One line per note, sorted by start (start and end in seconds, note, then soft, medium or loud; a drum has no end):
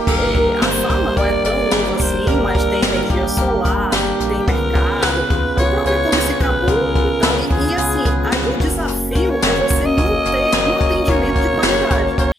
0.06 0.47 G1 loud
0.06 0.86 G2 medium
0.06 0.28 G3 loud
0.06 0.28 A#3 medium
0.06 0.29 D4 medium
0.06 0.29 G4 medium
0.06 0.29 A#4 loud
0.06 0.65 A#4 loud
0.06 kick loud
0.06 crash loud
0.34 0.56 G3 medium
0.34 0.56 A#3 medium
0.34 0.56 D4 medium
0.34 0.56 G4 medium
0.34 0.56 A#4 medium
0.34 kick medium
0.34 closed hi-hat medium
0.61 0.82 G1 loud
0.61 0.83 G3 medium
0.61 0.83 A#3 medium
0.61 0.83 D4 medium
0.61 0.83 G4 medium
0.61 0.84 A#4 medium
0.61 1.19 C5 loud
0.61 snare loud
0.61 closed hi-hat medium
0.61 tambourine medium
0.88 1.10 A1 medium
0.88 1.10 G3 medium
0.88 1.11 A#3 medium
0.88 1.11 D4 medium
0.88 1.11 G4 medium
0.88 1.11 A#4 medium
0.88 kick medium
0.88 closed hi-hat medium
1.16 1.37 G1 loud
1.16 1.38 G3 medium
1.16 1.38 A#3 medium
1.16 1.39 D4 medium
1.16 1.39 G4 medium
1.16 1.39 A#4 loud
1.16 1.45 D5 loud
1.16 kick loud
1.16 closed hi-hat medium
1.43 1.64 G1 loud
1.43 1.65 G3 medium
1.43 1.66 A#3 medium
1.43 1.66 D4 medium
1.43 1.66 G4 medium
1.43 1.66 A#4 medium
1.43 2.03 D5 loud
1.43 closed hi-hat medium
1.71 1.92 G1 loud
1.71 1.93 G3 medium
1.71 1.93 A#3 medium
1.71 1.93 D4 medium
1.71 1.94 G4 medium
1.71 1.94 A#4 medium
1.71 snare loud
1.71 closed hi-hat medium
1.71 tambourine medium
1.99 2.20 F1 loud
1.99 2.21 G3 medium
1.99 2.21 A#3 medium
1.99 2.21 D4 medium
1.99 2.21 G4 medium
1.99 2.21 A#4 medium
1.99 2.29 C5 loud
1.99 kick medium
1.99 closed hi-hat medium
2.26 2.67 G1 loud
2.26 3.06 G2 medium
2.26 2.48 G3 loud
2.26 2.49 A#3 medium
2.26 2.48 D4 medium
2.26 2.49 G4 medium
2.26 2.49 A#4 loud
2.26 3.12 A#4 loud
2.26 kick loud
2.26 closed hi-hat medium
2.54 2.76 G3 medium
2.54 2.76 A#3 medium
2.54 2.76 D4 medium
2.54 2.76 G4 medium
2.54 2.77 A#4 medium
2.54 kick loud
2.54 closed hi-hat medium
2.82 3.02 G1 loud
2.82 3.04 G3 medium
2.82 3.04 A#3 medium
2.82 3.04 D4 medium
2.82 3.04 G4 medium
2.82 3.04 A#4 medium
2.82 snare loud
2.82 closed hi-hat medium
2.82 tambourine medium
3.09 3.30 A1 medium
3.09 3.31 G3 medium
3.09 3.31 A#3 medium
3.09 3.31 D4 medium
3.09 3.32 G4 medium
3.09 3.66 G4 medium
3.09 3.32 A#4 medium
3.09 kick medium
3.09 closed hi-hat medium
3.37 3.57 G1 loud
3.37 3.59 G3 medium
3.37 3.59 A#3 medium
3.37 3.59 D4 medium
3.37 3.59 G4 medium
3.37 3.59 A#4 loud
3.37 kick loud
3.37 closed hi-hat medium
3.64 3.85 G1 medium
3.64 3.86 G3 medium
3.64 3.86 A#3 medium
3.64 3.86 D4 medium
3.64 3.86 G4 medium
3.64 3.87 A#4 medium
3.64 kick medium
3.64 closed hi-hat medium
3.92 4.12 G1 loud
3.92 4.14 G3 medium
3.92 4.14 A#3 medium
3.92 4.14 D4 medium
3.92 4.14 G4 medium
3.92 4.50 G4 medium
3.92 4.14 A#4 medium
3.92 snare loud
3.92 closed hi-hat medium
3.92 tambourine medium
4.20 4.40 A#1 medium
4.20 4.41 G3 medium
4.20 4.42 A#3 medium
4.20 4.42 D4 medium
4.20 4.42 G4 medium
4.20 4.42 A#4 medium
4.20 closed hi-hat medium
4.47 4.87 C#2 loud
4.47 5.26 C#3 medium
4.47 4.69 B3 loud
4.47 4.69 C#4 medium
4.47 4.69 F4 medium
4.47 4.69 G#4 medium
4.47 5.06 A#4 loud
4.47 4.70 B4 loud
4.47 kick loud
4.47 closed hi-hat medium
4.74 4.96 B3 medium
4.74 4.96 C#4 medium
4.74 4.97 F4 medium
4.74 4.97 G#4 medium
4.74 4.97 C#5 medium
4.74 kick medium
4.74 closed hi-hat medium
5.02 5.23 C#2 loud
5.02 5.24 B3 medium
5.02 5.24 C#4 medium
5.02 5.24 F4 medium
5.02 5.24 G#4 medium
5.02 5.24 B4 medium
5.02 5.58 B4 loud
5.02 snare loud
5.02 closed hi-hat medium
5.02 tambourine medium
5.29 5.50 D#2 loud
5.29 5.51 B3 medium
5.29 5.51 C#4 medium
5.29 5.51 F4 medium
5.29 5.51 G#4 medium
5.29 5.52 B4 medium
5.29 kick medium
5.29 closed hi-hat medium
5.57 5.77 C#2 loud
5.57 5.79 B3 loud
5.57 5.79 C#4 loud
5.57 5.79 F4 medium
5.57 5.79 G#4 medium
5.57 5.79 B4 loud
5.57 5.84 C#5 loud
5.57 kick loud
5.57 closed hi-hat loud
5.85 6.05 C#2 medium
5.85 6.06 B3 medium
5.85 6.07 C#4 medium
5.85 6.07 F4 medium
5.85 6.07 G#4 medium
5.85 6.07 B4 medium
5.85 6.43 C#5 loud
5.85 closed hi-hat medium
6.12 6.32 C#2 loud
6.12 6.34 B3 medium
6.12 6.34 C#4 medium
6.12 6.34 F4 medium
6.12 6.34 G#4 medium
6.12 6.34 B4 medium
6.12 snare loud
6.12 closed hi-hat medium
6.12 tambourine medium
6.39 6.69 B1 medium
6.39 6.61 B3 medium
6.39 6.61 C#4 medium
6.39 6.61 F4 medium
6.39 6.62 G#4 medium
6.39 6.71 B4 loud
6.39 6.62 C#5 medium
6.39 kick medium
6.39 closed hi-hat medium
6.66 7.07 C#2 loud
6.66 7.46 C#3 medium
6.66 6.89 B3 medium
6.66 6.89 C#4 medium
6.66 6.89 F4 medium
6.66 6.89 G#4 medium
6.66 7.44 A#4 loud
6.66 6.89 B4 loud
6.66 kick loud
6.66 closed hi-hat medium
6.94 7.16 B3 medium
6.94 7.16 C#4 medium
6.94 7.17 F4 medium
6.94 7.17 G#4 medium
6.94 7.17 B4 medium
6.94 kick medium
6.94 closed hi-hat medium
7.22 7.42 C#2 loud
7.22 7.44 B3 medium
7.22 7.44 C#4 medium
7.22 7.44 F4 medium
7.22 7.44 G#4 medium
7.22 7.44 B4 medium
7.22 snare loud
7.22 closed hi-hat medium
7.22 tambourine medium
7.44 7.53 A#4 medium
7.50 7.70 D#2 medium
7.50 7.71 B3 medium
7.50 7.71 C#4 medium
7.50 7.72 F4 medium
7.50 7.72 G#4 medium
7.50 8.61 G#4 medium
7.50 7.72 B4 medium
7.50 kick medium
7.50 closed hi-hat medium
7.77 7.97 C#2 loud
7.77 7.99 B3 medium
7.77 7.99 C#4 medium
7.77 7.99 F4 medium
7.77 7.99 G#4 medium
7.77 7.99 B4 loud
7.77 closed hi-hat medium
8.05 8.25 C#2 loud
8.05 8.27 B3 medium
8.05 8.27 C#4 medium
8.05 8.27 F4 medium
8.05 8.27 G#4 medium
8.05 8.27 B4 medium
8.05 kick loud
8.05 closed hi-hat medium
8.32 8.53 C#2 loud
8.32 8.54 B3 medium
8.32 8.54 C#4 medium
8.32 8.54 F4 medium
8.32 8.55 G#4 medium
8.32 8.55 B4 loud
8.32 snare loud
8.32 closed hi-hat medium
8.32 tambourine medium
8.60 9.20 F#1 loud
8.60 9.04 A#3 medium
8.60 9.04 C#4 medium
8.60 9.04 F#4 medium
8.60 9.05 A#4 medium
8.60 9.05 C#5 loud
8.60 kick loud
8.60 open hi-hat medium
8.88 closed hi-hat medium
9.12 9.36 A#3 medium
9.12 9.37 C#4 medium
9.12 9.37 F#4 medium
9.12 9.37 A#4 medium
9.12 9.18 C5 medium
9.12 9.37 C#5 medium
9.12 kick medium
9.12 closed hi-hat medium
9.16 9.32 A#4 medium
9.30 9.43 C#5 medium
9.42 9.63 F#1 loud
9.42 9.64 A#3 medium
9.42 9.64 C#4 medium
9.42 9.65 F#4 medium
9.42 9.65 A#4 medium
9.42 9.87 C#5 loud
9.42 9.65 C#5 medium
9.42 snare loud
9.42 closed hi-hat medium
9.42 tambourine medium
9.70 9.90 F#1 medium
9.70 9.92 A#3 medium
9.70 9.92 C#4 medium
9.70 9.92 F#4 medium
9.70 9.92 A#4 medium
9.70 9.92 C#5 medium
9.70 kick medium
9.70 closed hi-hat medium
9.85 11.11 D#5 loud
9.97 10.18 F#1 loud
9.97 10.19 A#3 loud
9.97 10.19 C#4 medium
9.97 10.19 F#4 medium
9.97 10.20 A#4 medium
9.97 10.20 C#5 loud
9.97 kick loud
9.97 closed hi-hat medium
10.25 10.45 F#1 medium
10.25 10.47 A#3 medium
10.25 10.47 C#4 medium
10.25 10.47 F#4 medium
10.25 10.47 A#4 medium
10.25 10.47 C#5 medium
10.25 closed hi-hat medium
10.52 10.73 F#1 loud
10.52 10.74 A#3 medium
10.52 10.74 C#4 medium
10.52 10.74 F#4 medium
10.52 10.75 A#4 medium
10.52 10.75 C#5 loud
10.52 snare loud
10.52 closed hi-hat medium
10.52 tambourine medium
10.80 11.00 F1 medium
10.80 11.02 A#3 medium
10.80 11.02 C#4 medium
10.80 11.02 F#4 medium
10.80 11.02 A#4 medium
10.80 11.02 C#5 medium
10.80 kick loud
10.80 closed hi-hat medium
11.07 11.48 F#1 loud
11.07 11.29 A#3 loud
11.07 11.29 C#4 medium
11.07 11.29 F#4 medium
11.07 11.30 A#4 medium
11.07 11.30 C#5 loud
11.07 12.19 C#5 loud
11.07 kick loud
11.07 closed hi-hat medium
11.35 11.57 A#3 medium
11.35 11.57 C#4 medium
11.35 11.57 F#4 medium
11.35 11.57 A#4 medium
11.35 11.57 C#5 medium
11.35 kick medium
11.35 closed hi-hat medium
11.62 11.83 F#1 loud
11.62 11.84 A#3 medium
11.62 11.84 C#4 medium
11.62 11.84 F#4 medium
11.62 11.84 A#4 medium
11.62 11.85 C#5 medium
11.62 snare loud
11.62 closed hi-hat medium
11.62 tambourine medium
11.90 12.11 G#1 medium
11.90 12.12 A#3 medium
11.90 12.12 C#4 medium
11.90 12.12 F#4 medium
11.90 12.12 A#4 medium
11.90 12.12 C#5 medium
11.90 kick medium
11.90 closed hi-hat medium
12.18 12.32 F#1 loud
12.18 12.32 A#3 loud
12.18 12.32 C#4 medium
12.18 12.32 F#4 medium
12.18 12.32 A#4 medium
12.18 12.32 C#5 loud
12.18 kick loud
12.18 closed hi-hat medium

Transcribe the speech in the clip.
é, a Farma não é tão novo assim, mas tem energia solar, tem mercado, o próprio e-commerce caboclo e tal. E, e assim, a, o desafio é você manter um atendimento de qualidade.